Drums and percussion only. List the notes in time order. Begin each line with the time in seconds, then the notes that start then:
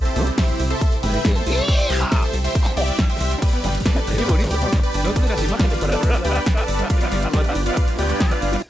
0.05 closed hi-hat
0.16 open hi-hat
0.27 closed hi-hat
0.38 kick, snare, closed hi-hat, ride
0.49 closed hi-hat
0.60 open hi-hat
0.70 closed hi-hat
0.81 kick, closed hi-hat, ride
0.92 closed hi-hat
1.03 open hi-hat
1.14 closed hi-hat
1.25 kick, snare, closed hi-hat, ride
1.36 closed hi-hat
1.47 open hi-hat
1.57 closed hi-hat
1.68 kick, closed hi-hat, ride
1.79 closed hi-hat
1.90 open hi-hat
2.01 closed hi-hat
2.12 kick, snare, closed hi-hat, ride
2.23 closed hi-hat
2.33 open hi-hat
2.44 closed hi-hat
2.55 kick, closed hi-hat, ride
2.66 snare, closed hi-hat
2.77 open hi-hat
2.88 closed hi-hat
2.99 kick, snare, closed hi-hat, ride
3.10 closed hi-hat
3.20 open hi-hat
3.31 closed hi-hat
3.42 kick, closed hi-hat, ride
3.53 closed hi-hat
3.64 open hi-hat
3.75 closed hi-hat
3.86 kick, snare, closed hi-hat, ride
3.96 closed hi-hat
4.07 open hi-hat
4.18 closed hi-hat
4.29 kick, closed hi-hat, ride
4.40 closed hi-hat
4.51 open hi-hat
4.62 closed hi-hat
4.73 kick, snare, closed hi-hat, ride
4.83 closed hi-hat
4.94 open hi-hat
5.05 closed hi-hat
5.16 kick, closed hi-hat, ride
5.27 closed hi-hat
5.38 open hi-hat
5.49 closed hi-hat
5.59 kick, snare, closed hi-hat, ride
5.70 closed hi-hat
5.81 open hi-hat
5.92 closed hi-hat
6.03 kick, closed hi-hat, ride
6.14 snare, closed hi-hat
6.25 open hi-hat
6.36 closed hi-hat
6.46 kick, snare, closed hi-hat, ride
6.57 closed hi-hat
6.68 open hi-hat
6.79 closed hi-hat
6.90 kick, closed hi-hat, ride
7.01 closed hi-hat
7.12 open hi-hat
7.23 closed hi-hat
7.33 kick, snare, closed hi-hat, ride
7.44 closed hi-hat
7.55 open hi-hat
7.66 closed hi-hat
7.77 kick, closed hi-hat, ride
7.88 closed hi-hat
7.99 open hi-hat
8.10 closed hi-hat
8.20 kick, snare, closed hi-hat, ride
8.31 closed hi-hat
8.42 open hi-hat
8.53 closed hi-hat